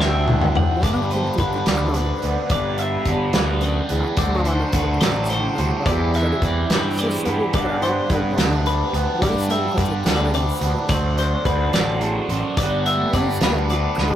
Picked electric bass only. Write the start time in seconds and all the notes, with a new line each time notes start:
Already playing: D2
0.83 G1
1.38 G1
1.67 D2
2.24 D2
2.50 G1
3.06 G1
3.35 D2
3.90 D2
4.18 D2
4.73 D2
5.03 A1
5.58 D2
5.86 E2
6.42 E2
6.70 G2
7.26 G2
7.54 G2
8.10 G2
8.37 D2
8.93 D2
9.22 G2
9.77 G2
10.06 D2
10.61 D2
10.89 D2
11.45 D2
11.73 A1
12.29 A1
12.57 G1
13.13 G1
13.41 D2
13.98 D2